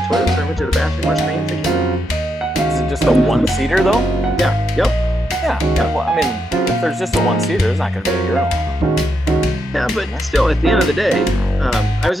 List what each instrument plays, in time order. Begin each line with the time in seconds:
Already playing: upright bass F#2, grand piano G#5
0.11 grand piano F#3 C4 F4 A#4 F5, snare
0.26 upright bass F2, grand piano F#5, snare, ride
0.57 grand piano A#4, kick
0.72 upright bass D#2, grand piano C#5, hi-hat pedal, ride
1.02 grand piano D#3 G#3 C#4 D#4 F5, ride
1.18 upright bass F#2, grand piano F#5, ride
1.48 ride
1.64 upright bass F2, grand piano C#3 F#3 C4 F4, hi-hat pedal, ride
2.09 upright bass D#2, grand piano D#5, ride
2.41 grand piano F#5
2.55 upright bass C#2, grand piano D#3 G#3 C#4 F#4 F5, hi-hat pedal, ride
3.01 upright bass A#1, grand piano D#3 G#3 C#4 F#4 D#5, ride
3.47 upright bass F1, grand piano F#5, hi-hat pedal, ride
3.77 grand piano C#3 F#3 C4 F4, ride
3.92 upright bass F#1, grand piano D#5, ride
4.24 grand piano F#5
4.38 upright bass G#1, grand piano F5, hi-hat pedal, ride
4.68 ride
4.84 upright bass A#1, grand piano D#5, ride
5.30 upright bass C#2, grand piano F#5, hi-hat pedal, ride
5.60 grand piano D#3 G#3 C#4 F#4, ride
5.76 upright bass D#2, grand piano F5, ride
6.07 grand piano G#5
6.22 upright bass F2, grand piano F#5, hi-hat pedal, ride
6.51 grand piano C#3 F#3 C4 F4, muted upright bass stroke, ride
6.67 upright bass A#2, grand piano F5, ride
7.13 upright bass G#2, grand piano F3 A#3 D#4 G#4 A#5, hi-hat pedal, ride
7.43 ride
7.59 upright bass F#2, ride
8.05 upright bass F2, grand piano F#3 C4 F4 A#4 C#5, hi-hat pedal, ride
8.36 grand piano F5
8.51 upright bass D#2, ride
8.66 upright bass C#2
8.81 upright bass A#1, grand piano D#3 G#3 C#4 F#4, kick
8.97 upright bass C#2, hi-hat pedal, ride
9.27 grand piano D#3 G#3 C#4 F#4, ride
9.43 upright bass C2, ride
9.88 upright bass C#2, hi-hat pedal, ride
10.20 ride
10.34 upright bass A#1, ride
10.65 grand piano C#3 F#3 C4 F4
10.80 upright bass F1, hi-hat pedal, ride
11.11 grand piano C#3 F#3 C4 F4, ride
11.26 upright bass F#1, ride
11.72 upright bass G#1, grand piano F#5, hi-hat pedal, ride
12.03 grand piano A#5, ride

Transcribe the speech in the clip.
toilet. So I went to the bathroom, washed my hands, I came out. Is it just a one seater though? Yeah, yep. Yeah. Yeah. And, well, I mean, if there's just a one seater, there's not going to be a urinal. Yeah, but still, at the end of the day, um, I was